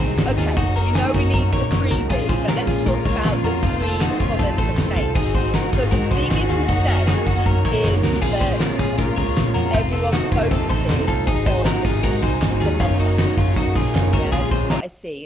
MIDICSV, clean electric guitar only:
0, 0, Header, 1, 2, 480
1, 0, Start_track
1, 0, Key_signature, -5, "minor"
1, 0, Tempo, 382409
1, 710, Time_signature, 4, 2, 24, 8
1, 18583, End_track
2, 0, Start_track
2, 0, Title_t, "Clean electric guitar"
2, 0, Program_c, 0, 27
2, 0, Note_on_c, 0, 72, 78
2, 2, Note_on_c, 0, 68, 64
2, 443, Note_off_c, 0, 72, 0
2, 448, Note_off_c, 0, 68, 0
2, 473, Note_on_c, 0, 68, 76
2, 480, Note_on_c, 0, 65, 58
2, 708, Note_off_c, 0, 68, 0
2, 713, Note_on_c, 0, 66, 103
2, 715, Note_off_c, 0, 65, 0
2, 722, Note_on_c, 0, 63, 78
2, 944, Note_off_c, 0, 66, 0
2, 951, Note_on_c, 0, 70, 83
2, 957, Note_off_c, 0, 63, 0
2, 959, Note_on_c, 0, 66, 51
2, 1185, Note_off_c, 0, 66, 0
2, 1190, Note_on_c, 0, 68, 84
2, 1191, Note_off_c, 0, 70, 0
2, 1202, Note_on_c, 0, 63, 63
2, 1426, Note_off_c, 0, 68, 0
2, 1428, Note_off_c, 0, 63, 0
2, 1431, Note_on_c, 0, 66, 73
2, 1443, Note_on_c, 0, 63, 58
2, 1669, Note_off_c, 0, 66, 0
2, 1678, Note_off_c, 0, 63, 0
2, 1678, Note_on_c, 0, 70, 65
2, 1684, Note_on_c, 0, 66, 55
2, 1910, Note_off_c, 0, 70, 0
2, 1918, Note_on_c, 0, 73, 72
2, 1919, Note_off_c, 0, 66, 0
2, 1925, Note_on_c, 0, 70, 52
2, 2368, Note_off_c, 0, 73, 0
2, 2371, Note_off_c, 0, 70, 0
2, 2396, Note_on_c, 0, 70, 78
2, 2407, Note_on_c, 0, 66, 63
2, 2625, Note_off_c, 0, 70, 0
2, 2630, Note_on_c, 0, 68, 98
2, 2635, Note_off_c, 0, 66, 0
2, 2640, Note_on_c, 0, 65, 84
2, 2863, Note_off_c, 0, 68, 0
2, 2871, Note_on_c, 0, 72, 74
2, 2878, Note_off_c, 0, 65, 0
2, 2878, Note_on_c, 0, 68, 59
2, 3113, Note_off_c, 0, 68, 0
2, 3113, Note_off_c, 0, 72, 0
2, 3118, Note_on_c, 0, 70, 83
2, 3125, Note_on_c, 0, 65, 59
2, 3350, Note_off_c, 0, 65, 0
2, 3350, Note_off_c, 0, 70, 0
2, 3355, Note_on_c, 0, 68, 69
2, 3365, Note_on_c, 0, 65, 54
2, 3587, Note_off_c, 0, 68, 0
2, 3589, Note_off_c, 0, 65, 0
2, 3592, Note_on_c, 0, 70, 88
2, 3604, Note_on_c, 0, 65, 66
2, 3827, Note_off_c, 0, 70, 0
2, 3830, Note_on_c, 0, 73, 83
2, 3840, Note_off_c, 0, 65, 0
2, 3842, Note_on_c, 0, 70, 60
2, 4284, Note_off_c, 0, 73, 0
2, 4291, Note_off_c, 0, 70, 0
2, 4323, Note_on_c, 0, 70, 74
2, 4333, Note_on_c, 0, 66, 63
2, 4556, Note_off_c, 0, 66, 0
2, 4560, Note_off_c, 0, 70, 0
2, 4561, Note_on_c, 0, 65, 95
2, 4568, Note_on_c, 0, 60, 71
2, 4785, Note_off_c, 0, 65, 0
2, 4790, Note_on_c, 0, 69, 79
2, 4800, Note_on_c, 0, 65, 55
2, 4802, Note_off_c, 0, 60, 0
2, 5025, Note_off_c, 0, 65, 0
2, 5030, Note_on_c, 0, 66, 83
2, 5033, Note_off_c, 0, 69, 0
2, 5040, Note_on_c, 0, 63, 64
2, 5264, Note_off_c, 0, 66, 0
2, 5269, Note_on_c, 0, 65, 79
2, 5276, Note_off_c, 0, 63, 0
2, 5281, Note_on_c, 0, 61, 57
2, 5502, Note_off_c, 0, 65, 0
2, 5509, Note_on_c, 0, 69, 72
2, 5517, Note_on_c, 0, 65, 60
2, 5519, Note_off_c, 0, 61, 0
2, 5745, Note_off_c, 0, 69, 0
2, 5752, Note_on_c, 0, 72, 74
2, 5755, Note_off_c, 0, 65, 0
2, 5760, Note_on_c, 0, 69, 67
2, 6206, Note_off_c, 0, 72, 0
2, 6210, Note_off_c, 0, 69, 0
2, 6231, Note_on_c, 0, 69, 79
2, 6241, Note_on_c, 0, 65, 62
2, 6461, Note_off_c, 0, 69, 0
2, 6466, Note_on_c, 0, 68, 107
2, 6470, Note_off_c, 0, 65, 0
2, 6475, Note_on_c, 0, 63, 82
2, 6712, Note_off_c, 0, 68, 0
2, 6715, Note_on_c, 0, 72, 80
2, 6716, Note_off_c, 0, 63, 0
2, 6725, Note_on_c, 0, 68, 67
2, 6951, Note_off_c, 0, 68, 0
2, 6954, Note_on_c, 0, 66, 67
2, 6956, Note_off_c, 0, 72, 0
2, 6956, Note_on_c, 0, 70, 70
2, 7182, Note_off_c, 0, 70, 0
2, 7187, Note_on_c, 0, 68, 78
2, 7192, Note_off_c, 0, 66, 0
2, 7197, Note_on_c, 0, 65, 61
2, 7416, Note_off_c, 0, 68, 0
2, 7421, Note_on_c, 0, 70, 102
2, 7425, Note_off_c, 0, 65, 0
2, 7430, Note_on_c, 0, 66, 74
2, 7667, Note_on_c, 0, 72, 81
2, 7669, Note_off_c, 0, 70, 0
2, 7673, Note_off_c, 0, 66, 0
2, 7680, Note_on_c, 0, 68, 60
2, 8123, Note_off_c, 0, 72, 0
2, 8130, Note_off_c, 0, 68, 0
2, 8149, Note_on_c, 0, 68, 73
2, 8155, Note_on_c, 0, 65, 66
2, 8384, Note_off_c, 0, 68, 0
2, 8389, Note_on_c, 0, 66, 105
2, 8390, Note_off_c, 0, 65, 0
2, 8395, Note_on_c, 0, 63, 82
2, 8632, Note_off_c, 0, 66, 0
2, 8633, Note_on_c, 0, 70, 70
2, 8636, Note_off_c, 0, 63, 0
2, 8647, Note_on_c, 0, 66, 58
2, 8867, Note_off_c, 0, 66, 0
2, 8872, Note_on_c, 0, 68, 80
2, 8875, Note_off_c, 0, 70, 0
2, 8882, Note_on_c, 0, 63, 62
2, 9114, Note_off_c, 0, 68, 0
2, 9119, Note_off_c, 0, 63, 0
2, 9121, Note_on_c, 0, 66, 74
2, 9132, Note_on_c, 0, 63, 54
2, 9358, Note_off_c, 0, 66, 0
2, 9364, Note_off_c, 0, 63, 0
2, 9365, Note_on_c, 0, 70, 78
2, 9376, Note_on_c, 0, 66, 52
2, 9600, Note_off_c, 0, 70, 0
2, 9606, Note_off_c, 0, 66, 0
2, 9606, Note_on_c, 0, 73, 83
2, 9617, Note_on_c, 0, 70, 61
2, 10052, Note_off_c, 0, 73, 0
2, 10058, Note_off_c, 0, 70, 0
2, 10084, Note_on_c, 0, 70, 78
2, 10094, Note_on_c, 0, 66, 64
2, 10307, Note_off_c, 0, 70, 0
2, 10312, Note_on_c, 0, 68, 114
2, 10313, Note_off_c, 0, 66, 0
2, 10318, Note_on_c, 0, 65, 78
2, 10543, Note_off_c, 0, 68, 0
2, 10549, Note_on_c, 0, 72, 73
2, 10556, Note_off_c, 0, 65, 0
2, 10558, Note_on_c, 0, 68, 54
2, 10785, Note_off_c, 0, 68, 0
2, 10790, Note_on_c, 0, 70, 76
2, 10792, Note_off_c, 0, 72, 0
2, 10801, Note_on_c, 0, 65, 64
2, 11028, Note_off_c, 0, 65, 0
2, 11029, Note_off_c, 0, 70, 0
2, 11034, Note_on_c, 0, 68, 79
2, 11043, Note_on_c, 0, 65, 62
2, 11263, Note_off_c, 0, 65, 0
2, 11265, Note_off_c, 0, 68, 0
2, 11270, Note_on_c, 0, 70, 88
2, 11278, Note_on_c, 0, 65, 71
2, 11497, Note_off_c, 0, 70, 0
2, 11502, Note_on_c, 0, 73, 84
2, 11512, Note_on_c, 0, 70, 66
2, 11516, Note_off_c, 0, 65, 0
2, 11958, Note_off_c, 0, 73, 0
2, 11964, Note_off_c, 0, 70, 0
2, 11979, Note_on_c, 0, 70, 85
2, 11988, Note_on_c, 0, 66, 57
2, 12211, Note_off_c, 0, 66, 0
2, 12216, Note_on_c, 0, 65, 104
2, 12223, Note_on_c, 0, 60, 83
2, 12226, Note_off_c, 0, 70, 0
2, 12453, Note_off_c, 0, 65, 0
2, 12459, Note_on_c, 0, 69, 78
2, 12467, Note_off_c, 0, 60, 0
2, 12468, Note_on_c, 0, 65, 61
2, 12703, Note_off_c, 0, 65, 0
2, 12706, Note_off_c, 0, 69, 0
2, 12708, Note_on_c, 0, 66, 91
2, 12716, Note_on_c, 0, 63, 68
2, 12942, Note_off_c, 0, 66, 0
2, 12948, Note_on_c, 0, 65, 77
2, 12952, Note_off_c, 0, 63, 0
2, 12957, Note_on_c, 0, 61, 54
2, 13189, Note_off_c, 0, 65, 0
2, 13194, Note_off_c, 0, 61, 0
2, 13194, Note_on_c, 0, 69, 66
2, 13205, Note_on_c, 0, 65, 53
2, 13419, Note_off_c, 0, 69, 0
2, 13424, Note_on_c, 0, 72, 83
2, 13432, Note_off_c, 0, 65, 0
2, 13437, Note_on_c, 0, 69, 57
2, 13878, Note_off_c, 0, 72, 0
2, 13885, Note_off_c, 0, 69, 0
2, 13901, Note_on_c, 0, 69, 88
2, 13915, Note_on_c, 0, 65, 70
2, 14140, Note_off_c, 0, 69, 0
2, 14145, Note_on_c, 0, 68, 107
2, 14152, Note_off_c, 0, 65, 0
2, 14159, Note_on_c, 0, 63, 90
2, 14382, Note_off_c, 0, 68, 0
2, 14388, Note_on_c, 0, 72, 81
2, 14394, Note_off_c, 0, 63, 0
2, 14397, Note_on_c, 0, 68, 60
2, 14628, Note_off_c, 0, 68, 0
2, 14628, Note_off_c, 0, 72, 0
2, 14633, Note_on_c, 0, 70, 84
2, 14644, Note_on_c, 0, 66, 65
2, 14868, Note_off_c, 0, 70, 0
2, 14873, Note_on_c, 0, 68, 79
2, 14875, Note_off_c, 0, 66, 0
2, 14880, Note_on_c, 0, 65, 62
2, 15099, Note_off_c, 0, 68, 0
2, 15104, Note_on_c, 0, 70, 104
2, 15107, Note_off_c, 0, 65, 0
2, 15112, Note_on_c, 0, 66, 82
2, 15344, Note_on_c, 0, 72, 74
2, 15346, Note_off_c, 0, 70, 0
2, 15350, Note_off_c, 0, 66, 0
2, 15355, Note_on_c, 0, 68, 70
2, 15796, Note_off_c, 0, 72, 0
2, 15802, Note_off_c, 0, 68, 0
2, 15822, Note_on_c, 0, 68, 89
2, 15834, Note_on_c, 0, 65, 60
2, 16050, Note_off_c, 0, 65, 0
2, 16060, Note_off_c, 0, 68, 0
2, 16065, Note_on_c, 0, 65, 106
2, 16075, Note_on_c, 0, 61, 89
2, 16306, Note_off_c, 0, 65, 0
2, 16311, Note_off_c, 0, 61, 0
2, 16314, Note_on_c, 0, 66, 78
2, 16319, Note_on_c, 0, 63, 58
2, 16541, Note_off_c, 0, 66, 0
2, 16549, Note_off_c, 0, 63, 0
2, 16556, Note_on_c, 0, 66, 88
2, 16564, Note_on_c, 0, 63, 65
2, 16785, Note_off_c, 0, 66, 0
2, 16790, Note_on_c, 0, 65, 80
2, 16795, Note_off_c, 0, 63, 0
2, 16804, Note_on_c, 0, 61, 58
2, 17027, Note_off_c, 0, 65, 0
2, 17035, Note_off_c, 0, 61, 0
2, 17035, Note_on_c, 0, 66, 75
2, 17042, Note_on_c, 0, 63, 59
2, 17268, Note_on_c, 0, 68, 79
2, 17270, Note_off_c, 0, 66, 0
2, 17274, Note_off_c, 0, 63, 0
2, 17275, Note_on_c, 0, 65, 59
2, 17718, Note_off_c, 0, 68, 0
2, 17721, Note_off_c, 0, 65, 0
2, 17737, Note_on_c, 0, 70, 81
2, 17752, Note_on_c, 0, 66, 69
2, 17971, Note_off_c, 0, 70, 0
2, 17976, Note_on_c, 0, 68, 108
2, 17980, Note_off_c, 0, 66, 0
2, 17985, Note_on_c, 0, 65, 87
2, 18212, Note_off_c, 0, 68, 0
2, 18217, Note_on_c, 0, 72, 80
2, 18224, Note_off_c, 0, 65, 0
2, 18230, Note_on_c, 0, 68, 59
2, 18450, Note_off_c, 0, 72, 0
2, 18455, Note_on_c, 0, 70, 73
2, 18459, Note_off_c, 0, 68, 0
2, 18464, Note_on_c, 0, 65, 69
2, 18583, Note_off_c, 0, 65, 0
2, 18583, Note_off_c, 0, 70, 0
2, 18583, End_track
0, 0, End_of_file